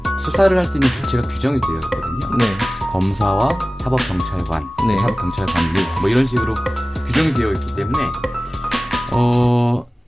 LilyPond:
<<
  \new Staff \with { instrumentName = "Synth bell" } { \time 4/4 \key cis \dorian \tempo 4 = 152 fis'''4 r4. e'''4. | dis'''2~ dis'''8 dis'''8 r4 | dis'''4 r4. cis'''4. | b''2~ b''8 cis'''8 r4 |
fis'''4 r4. e'''4. | dis'''2~ dis'''8 dis'''8 r4 | }
  \new Staff \with { instrumentName = "Grand piano" } { \time 4/4 \key cis \dorian cis'''8 dis'''8 e'''2. | cis'''8 dis'''8 e'''8. dis'''16 cis'''8 b''8 ais''4 | gis''8 ais''8 dis'''2. | b''8 cis'''8 dis'''8. cis'''16 b''8 ais''8 b''8 r8 |
cis'''8 dis'''8 e'''2. | cis'''8 dis'''8 e'''8. dis'''16 cis'''8 b''8 ais''4 | }
  \new Staff \with { instrumentName = "808-style bass" } { \clef bass \time 4/4 \key cis \dorian cis,8. cis,8. cis,8. cis16 cis,8 cis,8 cis16 cis,16 | dis,,8. dis,,8 fis,,16 dis,,4 dis,,8 dis,,8. dis,,16 | gis,,8. gis,,8 fis,,16 gis,,4 gis,,8 gis,,8 r8 | e,,4. dis,,4 e,8 e,,4 |
cis,8. cis,8. cis,8. cis16 cis,8 cis,8 cis16 cis,16 | dis,,8. dis,,8 fis,,16 dis,,4 dis,,8 dis,,8. dis,,16 | }
  \new DrumStaff \with { instrumentName = "Drums" } \drummode { \time 4/4 hh8 hh16 ss16 hh8 hh8 <hc hh sn>8 hh8 \tuplet 3/2 { hh16 hh16 hh16 r16 r16 r16 } | hh8 hh16 ss16 r8 hh8 <hc hh sn>8 <hc hh sn>32 hh32 hh32 hh32 hh8 hho8 | hh8 hh16 ss16 hh8 hh8 <hc hh sn>8 hh8 \tuplet 3/2 { hh16 hh16 hh16 r16 r16 r16 } | hh8 hh16 <hh ss>16 r8 hh16 sn16 <hc hh sn>8 <hc hh sn>8 hh8 hh8 |
hh8 hh16 ss16 hh8 hh8 <hc hh sn>8 hh8 \tuplet 3/2 { hh16 hh16 hh16 r16 r16 r16 } | hh8 hh16 ss16 r8 hh8 <hc hh sn>8 <hc hh sn>32 hh32 hh32 hh32 hh8 hho8 | }
>>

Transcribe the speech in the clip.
수사를 할 수 있는 주체가 규정이 되어 있거든요. 네. 검사와 사법경찰관, 네. 사법경찰관리 뭐 이런 식으로 규정이 되어 있기 때문에 어,